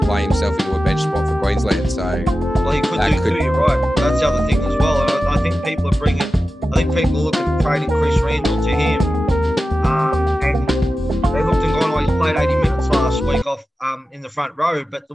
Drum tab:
HH |xxxx-xxxxxxx-xox|xxxx-xxxxxxx-xox|xxxx-xxxxxxx-xxx|xxxx-xxxxxxx-xox|
SD |----o--o----o---|---oo-------o---|---oo--o----o---|----o--o----o---|
BD |o-o---o------o--|o-o---o---o-----|o-o---o---oo-o--|o-o---o---o-----|

HH |xxxx-xxxxxxx-xox|xxxx-xxxxxxx-xox|
SD |---oo----o--o--o|---oo--o----o--o|
BD |o-o---o------o--|o-o---o---o-----|